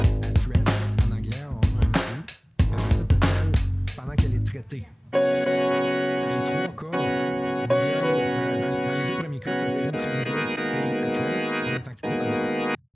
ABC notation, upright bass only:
X:1
M:4/4
L:1/16
Q:"Swing 16ths" 1/4=94
K:F#mix
V:1 name="Upright bass" clef=bass
G,,,3 G,,,4- G,,, z2 G,,,2 z4 | G,,,3 F,,,4- F,,, z2 G,,,2 z4 | z16 | z16 |
z16 |]